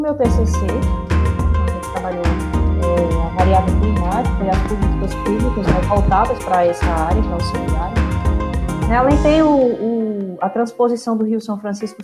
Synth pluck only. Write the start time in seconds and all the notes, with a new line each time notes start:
0.25 F3 G3 A#3 D#4
0.68 F3 G3 A#3 D#4
1.10 F3 G3 A#3 D#4
2.25 F3 G3 A#3 D#4
2.53 F3 G3 A#3 D#4
2.97 F3 G3 A#3 D#4
3.39 F3 G3 A#3 D#4
3.68 F3 G3 A#3 D#4
4.11 F3 G3 A#3 D#4
4.40 F3 G3 A#3 D#4
4.82 D#3 G#3 C4 D#4
5.25 D#3 G#3 C4 D#4
5.68 D#3 G#3 C4 D#4
6.82 D#3 G#3 C4 D#4
7.10 F3 G#3 C4 D#4
7.54 F3 G#3 C4 D#4
7.96 F3 G#3 C4 D#4
8.25 F3 G#3 C4 D#4
8.68 F3 G#3 C4 D#4
8.97 F3 G#3 C4 D#4
9.10 D#3 G#3 C4 D#4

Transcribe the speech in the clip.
meu TCC, né, a gente trabalhou é, a variável climática e as políticas públicas né, voltadas para essa área, para o semiárido. Né, além tem o, o, a transposição do Rio São Francisco,